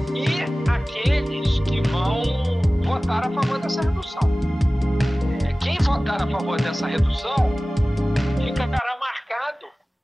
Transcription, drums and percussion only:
0, 0, Header, 1, 2, 480
1, 0, Start_track
1, 0, Tempo, 789474
1, 1604, Time_signature, 4, 2, 24, 8
1, 5346, End_track
2, 0, Start_track
2, 0, Title_t, "Drums"
2, 45, Note_on_c, 9, 42, 52
2, 106, Note_off_c, 9, 42, 0
2, 161, Note_on_c, 9, 38, 113
2, 161, Note_on_c, 9, 42, 80
2, 222, Note_off_c, 9, 38, 0
2, 222, Note_off_c, 9, 42, 0
2, 286, Note_on_c, 9, 42, 38
2, 346, Note_off_c, 9, 42, 0
2, 401, Note_on_c, 9, 42, 78
2, 404, Note_on_c, 9, 36, 100
2, 462, Note_off_c, 9, 42, 0
2, 464, Note_off_c, 9, 36, 0
2, 527, Note_on_c, 9, 42, 54
2, 588, Note_off_c, 9, 42, 0
2, 643, Note_on_c, 9, 36, 107
2, 643, Note_on_c, 9, 42, 83
2, 704, Note_off_c, 9, 36, 0
2, 704, Note_off_c, 9, 42, 0
2, 767, Note_on_c, 9, 42, 37
2, 828, Note_off_c, 9, 42, 0
2, 882, Note_on_c, 9, 42, 75
2, 883, Note_on_c, 9, 36, 61
2, 942, Note_off_c, 9, 42, 0
2, 944, Note_off_c, 9, 36, 0
2, 1006, Note_on_c, 9, 42, 54
2, 1067, Note_off_c, 9, 42, 0
2, 1123, Note_on_c, 9, 38, 111
2, 1123, Note_on_c, 9, 42, 75
2, 1183, Note_off_c, 9, 38, 0
2, 1183, Note_off_c, 9, 42, 0
2, 1247, Note_on_c, 9, 42, 37
2, 1308, Note_off_c, 9, 42, 0
2, 1363, Note_on_c, 9, 42, 76
2, 1424, Note_off_c, 9, 42, 0
2, 1489, Note_on_c, 9, 42, 55
2, 1549, Note_off_c, 9, 42, 0
2, 1603, Note_on_c, 9, 36, 120
2, 1603, Note_on_c, 9, 42, 83
2, 1663, Note_off_c, 9, 42, 0
2, 1664, Note_off_c, 9, 36, 0
2, 1727, Note_on_c, 9, 38, 38
2, 1788, Note_off_c, 9, 38, 0
2, 1843, Note_on_c, 9, 42, 78
2, 1904, Note_off_c, 9, 42, 0
2, 1967, Note_on_c, 9, 42, 52
2, 2028, Note_off_c, 9, 42, 0
2, 2083, Note_on_c, 9, 38, 120
2, 2083, Note_on_c, 9, 42, 79
2, 2143, Note_off_c, 9, 38, 0
2, 2143, Note_off_c, 9, 42, 0
2, 2208, Note_on_c, 9, 42, 37
2, 2269, Note_off_c, 9, 42, 0
2, 2323, Note_on_c, 9, 36, 64
2, 2323, Note_on_c, 9, 42, 76
2, 2384, Note_off_c, 9, 36, 0
2, 2384, Note_off_c, 9, 42, 0
2, 2447, Note_on_c, 9, 42, 56
2, 2508, Note_off_c, 9, 42, 0
2, 2563, Note_on_c, 9, 36, 109
2, 2563, Note_on_c, 9, 42, 78
2, 2624, Note_off_c, 9, 36, 0
2, 2624, Note_off_c, 9, 42, 0
2, 2688, Note_on_c, 9, 42, 37
2, 2749, Note_off_c, 9, 42, 0
2, 2803, Note_on_c, 9, 36, 110
2, 2804, Note_on_c, 9, 42, 83
2, 2864, Note_off_c, 9, 36, 0
2, 2864, Note_off_c, 9, 42, 0
2, 2928, Note_on_c, 9, 42, 56
2, 2989, Note_off_c, 9, 42, 0
2, 3043, Note_on_c, 9, 38, 117
2, 3043, Note_on_c, 9, 42, 81
2, 3104, Note_off_c, 9, 38, 0
2, 3104, Note_off_c, 9, 42, 0
2, 3168, Note_on_c, 9, 42, 37
2, 3229, Note_off_c, 9, 42, 0
2, 3283, Note_on_c, 9, 42, 75
2, 3344, Note_off_c, 9, 42, 0
2, 3407, Note_on_c, 9, 42, 55
2, 3468, Note_off_c, 9, 42, 0
2, 3523, Note_on_c, 9, 42, 78
2, 3524, Note_on_c, 9, 36, 126
2, 3584, Note_off_c, 9, 42, 0
2, 3585, Note_off_c, 9, 36, 0
2, 3763, Note_on_c, 9, 42, 73
2, 3824, Note_off_c, 9, 42, 0
2, 3889, Note_on_c, 9, 42, 52
2, 3950, Note_off_c, 9, 42, 0
2, 4004, Note_on_c, 9, 38, 121
2, 4004, Note_on_c, 9, 42, 77
2, 4065, Note_off_c, 9, 38, 0
2, 4065, Note_off_c, 9, 42, 0
2, 4129, Note_on_c, 9, 42, 39
2, 4190, Note_off_c, 9, 42, 0
2, 4244, Note_on_c, 9, 36, 116
2, 4244, Note_on_c, 9, 42, 75
2, 4305, Note_off_c, 9, 36, 0
2, 4305, Note_off_c, 9, 42, 0
2, 4369, Note_on_c, 9, 42, 52
2, 4430, Note_off_c, 9, 42, 0
2, 4484, Note_on_c, 9, 36, 115
2, 4484, Note_on_c, 9, 42, 80
2, 4544, Note_off_c, 9, 42, 0
2, 4545, Note_off_c, 9, 36, 0
2, 4608, Note_on_c, 9, 42, 38
2, 4668, Note_off_c, 9, 42, 0
2, 4722, Note_on_c, 9, 42, 76
2, 4724, Note_on_c, 9, 36, 66
2, 4783, Note_off_c, 9, 42, 0
2, 4785, Note_off_c, 9, 36, 0
2, 4847, Note_on_c, 9, 42, 54
2, 4908, Note_off_c, 9, 42, 0
2, 4963, Note_on_c, 9, 38, 118
2, 4963, Note_on_c, 9, 42, 76
2, 5023, Note_off_c, 9, 38, 0
2, 5023, Note_off_c, 9, 42, 0
2, 5088, Note_on_c, 9, 42, 37
2, 5149, Note_off_c, 9, 42, 0
2, 5204, Note_on_c, 9, 42, 76
2, 5265, Note_off_c, 9, 42, 0
2, 5346, End_track
0, 0, End_of_file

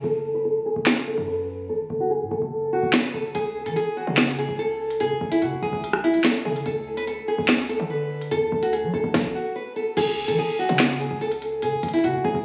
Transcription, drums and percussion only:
0, 0, Header, 1, 2, 480
1, 0, Start_track
1, 0, Tempo, 413793
1, 45, Time_signature, 4, 2, 24, 8
1, 14433, End_track
2, 0, Start_track
2, 0, Title_t, "Drums"
2, 996, Note_on_c, 9, 39, 91
2, 1005, Note_on_c, 9, 38, 116
2, 1112, Note_off_c, 9, 39, 0
2, 1121, Note_off_c, 9, 38, 0
2, 3396, Note_on_c, 9, 39, 82
2, 3405, Note_on_c, 9, 38, 104
2, 3512, Note_off_c, 9, 39, 0
2, 3521, Note_off_c, 9, 38, 0
2, 3884, Note_on_c, 9, 42, 91
2, 4000, Note_off_c, 9, 42, 0
2, 4247, Note_on_c, 9, 42, 86
2, 4363, Note_off_c, 9, 42, 0
2, 4367, Note_on_c, 9, 42, 79
2, 4483, Note_off_c, 9, 42, 0
2, 4837, Note_on_c, 9, 39, 91
2, 4846, Note_on_c, 9, 38, 113
2, 4852, Note_on_c, 9, 42, 74
2, 4953, Note_off_c, 9, 39, 0
2, 4962, Note_off_c, 9, 38, 0
2, 4968, Note_off_c, 9, 42, 0
2, 5090, Note_on_c, 9, 42, 75
2, 5206, Note_off_c, 9, 42, 0
2, 5690, Note_on_c, 9, 42, 67
2, 5803, Note_off_c, 9, 42, 0
2, 5803, Note_on_c, 9, 42, 91
2, 5919, Note_off_c, 9, 42, 0
2, 6167, Note_on_c, 9, 42, 85
2, 6283, Note_off_c, 9, 42, 0
2, 6287, Note_on_c, 9, 42, 79
2, 6403, Note_off_c, 9, 42, 0
2, 6772, Note_on_c, 9, 42, 79
2, 6883, Note_on_c, 9, 37, 95
2, 6888, Note_off_c, 9, 42, 0
2, 6999, Note_off_c, 9, 37, 0
2, 7009, Note_on_c, 9, 42, 68
2, 7123, Note_off_c, 9, 42, 0
2, 7123, Note_on_c, 9, 42, 80
2, 7236, Note_on_c, 9, 39, 80
2, 7239, Note_off_c, 9, 42, 0
2, 7245, Note_on_c, 9, 38, 105
2, 7352, Note_off_c, 9, 39, 0
2, 7361, Note_off_c, 9, 38, 0
2, 7609, Note_on_c, 9, 42, 67
2, 7723, Note_off_c, 9, 42, 0
2, 7723, Note_on_c, 9, 42, 89
2, 7839, Note_off_c, 9, 42, 0
2, 8087, Note_on_c, 9, 42, 84
2, 8203, Note_off_c, 9, 42, 0
2, 8207, Note_on_c, 9, 42, 77
2, 8323, Note_off_c, 9, 42, 0
2, 8676, Note_on_c, 9, 39, 88
2, 8685, Note_on_c, 9, 38, 112
2, 8692, Note_on_c, 9, 42, 73
2, 8792, Note_off_c, 9, 39, 0
2, 8801, Note_off_c, 9, 38, 0
2, 8808, Note_off_c, 9, 42, 0
2, 8929, Note_on_c, 9, 42, 72
2, 9045, Note_off_c, 9, 42, 0
2, 9529, Note_on_c, 9, 42, 65
2, 9644, Note_off_c, 9, 42, 0
2, 9644, Note_on_c, 9, 42, 89
2, 9760, Note_off_c, 9, 42, 0
2, 10008, Note_on_c, 9, 42, 85
2, 10124, Note_off_c, 9, 42, 0
2, 10127, Note_on_c, 9, 42, 79
2, 10243, Note_off_c, 9, 42, 0
2, 10605, Note_on_c, 9, 36, 108
2, 10605, Note_on_c, 9, 38, 91
2, 10721, Note_off_c, 9, 36, 0
2, 10721, Note_off_c, 9, 38, 0
2, 11564, Note_on_c, 9, 42, 94
2, 11566, Note_on_c, 9, 49, 102
2, 11680, Note_off_c, 9, 42, 0
2, 11682, Note_off_c, 9, 49, 0
2, 11928, Note_on_c, 9, 42, 86
2, 12044, Note_off_c, 9, 42, 0
2, 12402, Note_on_c, 9, 42, 70
2, 12517, Note_on_c, 9, 39, 91
2, 12518, Note_off_c, 9, 42, 0
2, 12526, Note_on_c, 9, 38, 115
2, 12533, Note_on_c, 9, 42, 83
2, 12633, Note_off_c, 9, 39, 0
2, 12642, Note_off_c, 9, 38, 0
2, 12649, Note_off_c, 9, 42, 0
2, 12770, Note_on_c, 9, 42, 75
2, 12886, Note_off_c, 9, 42, 0
2, 13005, Note_on_c, 9, 42, 47
2, 13121, Note_off_c, 9, 42, 0
2, 13125, Note_on_c, 9, 42, 83
2, 13241, Note_off_c, 9, 42, 0
2, 13248, Note_on_c, 9, 42, 87
2, 13364, Note_off_c, 9, 42, 0
2, 13483, Note_on_c, 9, 42, 92
2, 13599, Note_off_c, 9, 42, 0
2, 13725, Note_on_c, 9, 42, 76
2, 13785, Note_off_c, 9, 42, 0
2, 13785, Note_on_c, 9, 42, 65
2, 13845, Note_off_c, 9, 42, 0
2, 13845, Note_on_c, 9, 42, 53
2, 13905, Note_off_c, 9, 42, 0
2, 13905, Note_on_c, 9, 42, 43
2, 13967, Note_off_c, 9, 42, 0
2, 13967, Note_on_c, 9, 42, 83
2, 14083, Note_off_c, 9, 42, 0
2, 14433, End_track
0, 0, End_of_file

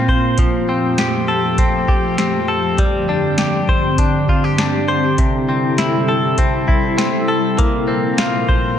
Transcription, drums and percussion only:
0, 0, Header, 1, 2, 480
1, 0, Start_track
1, 0, Tempo, 600000
1, 306, Time_signature, 4, 2, 24, 8
1, 7030, End_track
2, 0, Start_track
2, 0, Title_t, "Drums"
2, 65, Note_on_c, 9, 36, 71
2, 145, Note_off_c, 9, 36, 0
2, 301, Note_on_c, 9, 42, 65
2, 304, Note_on_c, 9, 36, 100
2, 381, Note_off_c, 9, 42, 0
2, 384, Note_off_c, 9, 36, 0
2, 784, Note_on_c, 9, 42, 59
2, 786, Note_on_c, 9, 38, 96
2, 864, Note_off_c, 9, 42, 0
2, 866, Note_off_c, 9, 38, 0
2, 1264, Note_on_c, 9, 36, 80
2, 1265, Note_on_c, 9, 42, 65
2, 1344, Note_off_c, 9, 36, 0
2, 1345, Note_off_c, 9, 42, 0
2, 1506, Note_on_c, 9, 36, 80
2, 1586, Note_off_c, 9, 36, 0
2, 1745, Note_on_c, 9, 38, 101
2, 1746, Note_on_c, 9, 42, 65
2, 1825, Note_off_c, 9, 38, 0
2, 1826, Note_off_c, 9, 42, 0
2, 2225, Note_on_c, 9, 36, 101
2, 2227, Note_on_c, 9, 42, 64
2, 2305, Note_off_c, 9, 36, 0
2, 2307, Note_off_c, 9, 42, 0
2, 2702, Note_on_c, 9, 42, 64
2, 2704, Note_on_c, 9, 38, 97
2, 2782, Note_off_c, 9, 42, 0
2, 2784, Note_off_c, 9, 38, 0
2, 2946, Note_on_c, 9, 36, 77
2, 3026, Note_off_c, 9, 36, 0
2, 3184, Note_on_c, 9, 36, 78
2, 3185, Note_on_c, 9, 42, 66
2, 3264, Note_off_c, 9, 36, 0
2, 3265, Note_off_c, 9, 42, 0
2, 3426, Note_on_c, 9, 36, 81
2, 3506, Note_off_c, 9, 36, 0
2, 3667, Note_on_c, 9, 38, 100
2, 3668, Note_on_c, 9, 42, 70
2, 3747, Note_off_c, 9, 38, 0
2, 3748, Note_off_c, 9, 42, 0
2, 4145, Note_on_c, 9, 36, 95
2, 4145, Note_on_c, 9, 42, 61
2, 4225, Note_off_c, 9, 36, 0
2, 4225, Note_off_c, 9, 42, 0
2, 4625, Note_on_c, 9, 42, 64
2, 4627, Note_on_c, 9, 38, 100
2, 4705, Note_off_c, 9, 42, 0
2, 4707, Note_off_c, 9, 38, 0
2, 5102, Note_on_c, 9, 42, 65
2, 5104, Note_on_c, 9, 36, 69
2, 5182, Note_off_c, 9, 42, 0
2, 5184, Note_off_c, 9, 36, 0
2, 5347, Note_on_c, 9, 36, 78
2, 5427, Note_off_c, 9, 36, 0
2, 5587, Note_on_c, 9, 38, 102
2, 5588, Note_on_c, 9, 42, 67
2, 5667, Note_off_c, 9, 38, 0
2, 5668, Note_off_c, 9, 42, 0
2, 6068, Note_on_c, 9, 36, 101
2, 6068, Note_on_c, 9, 42, 65
2, 6148, Note_off_c, 9, 36, 0
2, 6148, Note_off_c, 9, 42, 0
2, 6545, Note_on_c, 9, 42, 67
2, 6546, Note_on_c, 9, 38, 101
2, 6625, Note_off_c, 9, 42, 0
2, 6626, Note_off_c, 9, 38, 0
2, 6788, Note_on_c, 9, 36, 80
2, 6868, Note_off_c, 9, 36, 0
2, 7030, End_track
0, 0, End_of_file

